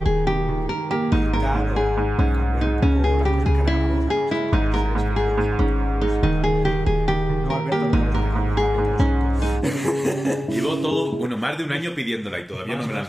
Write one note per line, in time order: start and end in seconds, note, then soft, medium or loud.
0.00 0.27 D#3 medium
0.06 0.67 D#1 loud
0.06 0.25 G#4 medium
0.27 0.47 D#3 medium
0.27 0.67 G4 medium
0.49 1.12 D#3 medium
0.69 0.88 A#4 medium
0.91 1.12 A#3 medium
0.91 1.10 G4 medium
1.12 2.15 G#1 loud
1.12 1.32 G#2 medium
1.12 1.31 D#4 medium
1.33 1.53 G#2 medium
1.33 1.52 A#4 medium
1.55 1.96 G#2 medium
1.76 2.16 G#4 medium
1.97 2.17 G#2 medium
2.19 2.80 B1 loud
2.19 2.83 G#2 medium
2.19 2.59 C#4 medium
2.61 2.83 G#3 medium
2.61 2.80 D#4 medium
2.82 3.44 C#2 loud
2.82 3.03 C#3 medium
2.82 3.01 C#4 medium
3.04 3.23 C#3 medium
3.04 3.23 G#4 medium
3.25 3.66 C#3 medium
3.25 3.44 G4 medium
3.46 4.08 C#2 loud
3.46 3.65 G#4 medium
3.67 3.87 C#3 medium
3.67 4.08 E4 loud
3.89 4.53 C#3 medium
4.10 4.29 G#4 medium
4.31 4.53 G#3 medium
4.31 4.50 E4 medium
4.53 5.55 G#1 loud
4.53 4.73 G#2 loud
4.53 4.72 D#4 medium
4.74 4.94 G#2 medium
4.74 4.93 A#4 medium
4.95 5.36 G#2 medium
5.16 5.56 G#4 medium
5.38 5.57 G#2 loud
5.59 6.20 G#1 loud
5.59 6.23 G#2 medium
5.59 5.99 C#4 medium
6.01 6.23 G#3 medium
6.01 6.21 D#4 medium
6.23 6.84 D#1 loud
6.23 6.43 D#3 loud
6.23 6.42 D#4 medium
6.44 6.64 D#3 medium
6.44 6.63 G#4 medium
6.65 7.07 D#3 medium
6.65 6.84 G4 medium
6.86 7.48 D#1 loud
6.86 7.06 G#4 medium
7.08 7.28 D#3 medium
7.08 7.48 G4 loud
7.29 7.93 D#3 medium
7.50 7.69 A#4 medium
7.72 7.93 A#3 medium
7.72 7.91 G4 medium
7.93 8.95 G#1 loud
7.93 8.13 G#2 medium
7.93 8.12 D#4 medium
8.14 8.34 G#2 medium
8.14 8.33 A#4 medium
8.36 8.77 G#2 medium
8.57 8.97 G#4 medium
8.78 8.98 G#2 medium
8.99 9.61 B1 loud
8.99 9.63 G#2 medium
8.99 9.40 C#4 medium
9.42 9.63 G#3 medium
9.42 9.61 D#4 medium
9.63 9.84 C#3 medium
9.63 9.82 C#4 medium
9.84 10.04 C#3 medium
9.84 10.03 G#4 medium
10.06 10.47 C#3 medium
10.06 10.25 G4 medium
10.26 10.46 G#4 medium
10.48 10.68 C#3 medium
10.48 10.88 E4 medium
10.70 11.26 C#3 medium
10.91 11.10 G#4 medium
11.12 11.26 G#3 medium
11.12 11.26 E4 medium